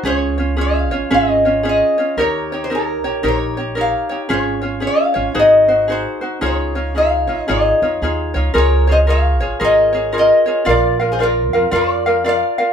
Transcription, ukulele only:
X:1
M:4/4
L:1/8
Q:"Swing" 1/4=113
K:Db
V:1 name="Ukulele"
[DFAd] [DFd] [DFAd] [DFd] [DFAd] [DFd] [DFAd] [DFd] | [E=GBd] [EGd] [EGBd] [EGd] [EGBd] [EGd] [EGBd] [EGd] | [DFAd] [DFd] [DFAd] [DFd] [EGAc] [EGc] [EGAc] [EGc] | [EFAd] [EFd] [EFAd] [EFd] [EFAd] [EFd] [EFAd] [EFd] |
[FABd] [FAd] [FABd] [FAd] [FABd] [FAd] [FABd] [FAd] | [FB=df] [FBf] [FBdf] [FBf] [FBdf] [FBf] [FBdf] [FBf] |]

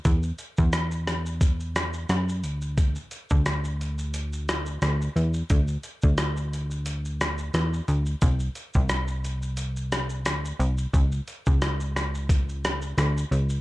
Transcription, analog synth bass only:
X:1
M:4/4
L:1/16
Q:"Swing 16ths" 1/4=88
K:Dlyd
V:1 name="Analog synth bass" clef=bass
E,,2 z E,,8- E,, F,,2 D,,2- | D,,2 z D,,8- D,, D,,2 E,,2 | D,,2 z D,,8- D,, E,,2 D,,2 | =C,,2 z C,,8- C,, D,,2 C,,2 |
C,,2 z C,,8- C,, D,,2 C,,2 |]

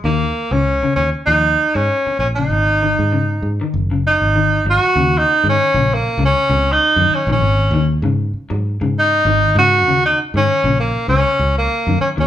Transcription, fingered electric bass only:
X:1
M:4/4
L:1/16
Q:"Swing 16ths" 1/4=98
K:Ebm
V:1 name="Fingered electric bass" clef=bass
E,,2 z D,,2 z E,, z E,,2 z A,, z2 B,,,2 | A,,,3 A,,3 A,, z G,,,3 A,,,3 A,,, z | E,,2 z A,, z B,,,2 z D,, z D,,2 z G,, z B,,, | A,,,2 E,,2 A,,2 z A,,2 A,,3 A,,,2 A,,2 |
E,,2 z A,, z B,,,2 z D,, z D,,2 z G,, z E,, |]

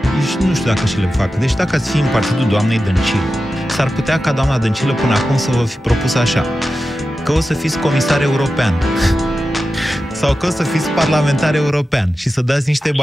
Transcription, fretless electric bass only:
X:1
M:4/4
L:1/16
Q:1/4=82
K:Am
V:1 name="Fretless electric bass" clef=bass
F,,, z F,,, F,,,2 z C,, F,, A,,,2 C,, D,, z4 | A,,, z A,,, A,,,2 z G,,, A,, z A,, z2 G,,, z E,, z | E,,, z E,,, E,,,2 z D,, E,, z E,, z2 D,, z E,, z | A,,, z A,,, A,,,2 z G,,, A,, z A,, z2 G,,, z A,, z |]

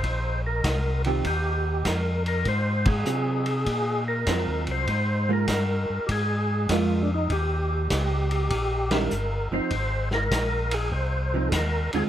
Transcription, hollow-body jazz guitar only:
X:1
M:4/4
L:1/8
Q:"Swing" 1/4=99
K:Eb
V:1 name="Hollow-body jazz guitar"
z3 [E,CFG] z4 | z2 [_G,CF] z3 [G,CF]2 | z [A,B,F] z4 [A,B,F] z | z4 z [E,G,_D_F] z [=F,CE] |
z4 z [F,CE] z [D,A,CF] |]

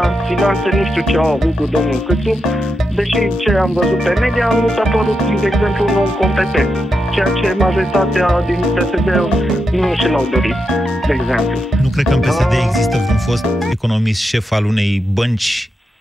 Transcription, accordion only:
X:1
M:4/4
L:1/8
Q:1/4=174
K:Bb
V:1 name="Accordion"
B2 B2 B2 z2 | z8 | z6 B F | F2 B A B4 |
B2 d2 B2 F D | D2 F E D4- | D6 z2 | z8 |
z8 | z8 |]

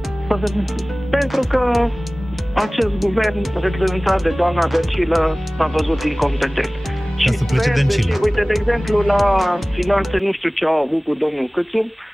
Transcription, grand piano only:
X:1
M:4/4
L:1/8
Q:1/4=141
K:Glyd
V:1 name="Grand piano"
G3 A B3 B | A3 B c3 B | A3 B c2 A2 | F3 A B3 A |
G3 A B3 B | A3 B c3 B |]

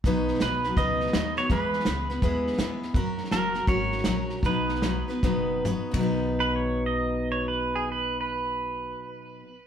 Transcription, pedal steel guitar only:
X:1
M:4/4
L:1/8
Q:"Swing" 1/4=155
K:B
V:1 name="Pedal steel guitar"
z2 B2 d3 c | B6- B z | z2 A2 c4 | B6 z2 |
z B c d2 c B G | B B6- B |]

